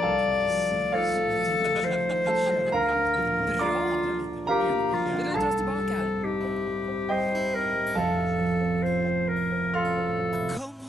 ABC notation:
X:1
M:3/4
L:1/16
Q:1/4=68
K:Fmix
V:1 name="Clarinet"
d4 A4 c4 | B4 F2 z2 G2 F2 | A4 G4 c2 B2 | A4 c2 B2 A4 |]
V:2 name="Grand piano"
[Afa]4 [Fcf]6 [Aa]2 | [Bfb]4 [dbd']4 [Bfb]4 | [Aa]8 [Geg]2 z2 | [Afa]8 [fc'f']4 |]
V:3 name="Grand piano"
C,, C, F, A, E A, F, A, F, E A, F, | D,, D, F, B, D F D F D B, F, D, | C,, G,, G, C E C G, C G, E C G, | [F,,,F,,] C, F, C F C2 C F C F, C, |]